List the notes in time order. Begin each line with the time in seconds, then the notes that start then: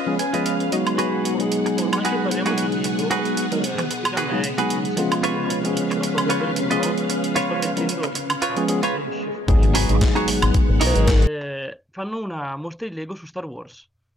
Already playing: C#4 F4 B4 D#5 F5
0.07 F3 G#3 B3 C#4 G#4
0.19 G#5, closed hi-hat
0.33 F3 G#3 B3 C#4 F4 G#4 B4 D#5, closed hi-hat
0.46 F5, closed hi-hat
0.60 closed hi-hat
0.71 F#3 G#3 B3 D#4 F#4 D#5, muted clean electric guitar stroke, closed hi-hat
0.87 closed hi-hat, high woodblock
0.98 B3 F#4 G#4 B4 F#5, closed hi-hat
1.25 closed hi-hat
1.39 F#3 G#3 B3 D#4 G#4, closed hi-hat
1.52 closed hi-hat
1.66 muted clean electric guitar stroke, closed hi-hat
1.78 muted clean electric guitar stroke, closed hi-hat
1.93 closed hi-hat, high woodblock
2.05 F#4 G#4 B4, closed hi-hat
2.31 closed hi-hat
2.45 F#3 G#3 B3 D#4 F#4 G#4 B4, closed hi-hat
2.58 closed hi-hat
2.72 closed hi-hat
2.84 muted clean electric guitar stroke, closed hi-hat
2.99 closed hi-hat
3.11 F#4 G#4 B4, closed hi-hat
3.25 closed hi-hat
3.37 closed hi-hat
3.52 F#3 G#3 B3 D#4 A#4, closed hi-hat
3.64 closed hi-hat
3.78 muted clean electric guitar stroke, closed hi-hat
3.91 muted clean electric guitar stroke, closed hi-hat
4.05 closed hi-hat, high woodblock
4.17 F#4 G#4 B4, closed hi-hat
4.32 F#3 G#3 B3 D#4 G#4
4.44 closed hi-hat
4.58 F#3 G#3 B3 D#4 F#4 G#4 B4, closed hi-hat
4.70 closed hi-hat
4.85 closed hi-hat
4.96 F3 G#3 B3 C#4 F4, muted clean electric guitar stroke, closed hi-hat
5.12 closed hi-hat, high woodblock
5.23 C#4 F4 B4 C#5 F5, closed hi-hat
5.50 closed hi-hat
5.64 F3 G#3 B3 C#4 G#4, closed hi-hat
5.77 closed hi-hat
5.91 muted clean electric guitar stroke, closed hi-hat
6.03 muted clean electric guitar stroke, closed hi-hat
6.18 closed hi-hat, high woodblock
6.29 F4 B4 C#5, closed hi-hat
6.56 closed hi-hat
6.70 F3 G#3 B3 C#4 F4 G#4 B4 D#5, closed hi-hat
6.83 closed hi-hat
6.98 closed hi-hat
7.09 muted clean electric guitar stroke, closed hi-hat
7.24 closed hi-hat
7.36 F4 B4 C#5, closed hi-hat
7.62 closed hi-hat
7.77 F3 G#3 B3 C#4 A#4, closed hi-hat
7.89 closed hi-hat
8.03 muted clean electric guitar stroke, closed hi-hat
8.15 muted clean electric guitar stroke, closed hi-hat
8.30 closed hi-hat, high woodblock
8.42 F4 B4 C#5, closed hi-hat, swell
8.56 F3 G#3 B3 C#4 G#4, closed hi-hat
8.68 F3 G#3 B3 C#4 G#4, closed hi-hat
8.83 F4 B4 C#5, closed hi-hat
9.48 G#1 F#3 G#3 B3 D#4 G#4 F#5, kick, closed hi-hat, impact
9.63 closed hi-hat
9.74 D#4 F#4 G#4 B4, open hi-hat
9.89 G#1 F#3 G#3 B3 D#4 G#4, closed hi-hat
10.01 kick, snare, closed hi-hat
10.15 D#4 F#4 G#4 C#5, closed hi-hat
10.28 open hi-hat
10.42 G#1, muted clean electric guitar stroke, closed hi-hat, high woodblock
10.54 kick, closed hi-hat
10.69 G#1
10.81 B1 D#4 F#4 G#4 A#4, open hi-hat
10.94 G#1 F#3 G#3 B3 D#4 G#4, closed hi-hat
11.07 kick, snare, closed hi-hat
11.22 closed hi-hat